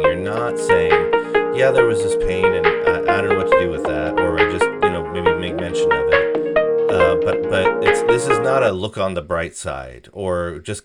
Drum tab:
HH |x-x-xxx-x-x-x---|x-x-x-o-x-x-x-x-|x-x-xxx-x-x-x---|x-x-x-x-x-x-x-o-|
CP |--------x-------|--------x-------|--------x-------|--------x-------|
BD |o--o------o-o---|o---------o-o-oo|o--o------o-o---|o--o------o-o--o|

HH |x-x-xxx-x-x-x---|
CP |--------x-------|
BD |o--o------o-o---|